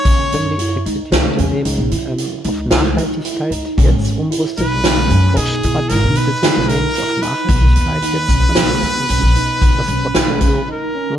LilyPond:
<<
  \new Staff \with { instrumentName = "Trumpet" } { \time 7/4 \key b \major \tempo 4 = 113 cis''4. r1 r4. | r4. b'4. gis'4 ais'8 b'4 ais'4 b'8~ | b'1. ais'4 | }
  \new Staff \with { instrumentName = "Tine electric piano" } { \time 7/4 \key b \major cis'4 e'8 dis'8 cis'8 cis'8 dis'8 e'4 dis'8 e'8 dis'8 e'8 dis'8 | cis'4 e'8 dis'8 cis'8 cis'8 dis'8 e'4 dis'8 e'8 dis'8 e'8 dis'8 | b4 dis'8 cis'8 b8 b8 cis'8 dis'4 cis'8 dis'8 cis'8 dis'8 cis'8 | }
  \new Staff \with { instrumentName = "Upright bass" } { \clef bass \time 7/4 \key b \major r8 fis,4 cis,16 r16 cis,16 r16 e,16 r16 cis,16 ais,,16 cis4 cis,8 cis,8 r4 cis,16 r16 | b,,16 gis,,8 r8. b,,4 fis,8 b,8 b,8 gis,,16 b,8 r8 b,,8 r4 r16 | b,,8 dis,4 b,,16 r16 b,,16 r16 dis,16 r16 b,,16 ais,,16 b,4 b,,8 b,,8 r4. | }
  \new DrumStaff \with { instrumentName = "Drums" } \drummode { \time 7/4 <hh bd>8 hh8 hh8 hh8 <hh sn>8 hh8 hh8 hh8 hh8 hh8 <hh sn>8 hh8 hh8 hh8 | <hh bd>8 hh8 hh8 hh8 <hh sn>8 hh8 hh8 hh8 <hh sn>8 hh8 <hh sn>8 hh8 hh8 hh8 | <hh bd>8 hh8 hh8 <hh bd>8 <hh sn>8 hh8 hh8 hh8 <hh bd>8 hh8 <hh sn>8 <hh bd>8 r4 | }
>>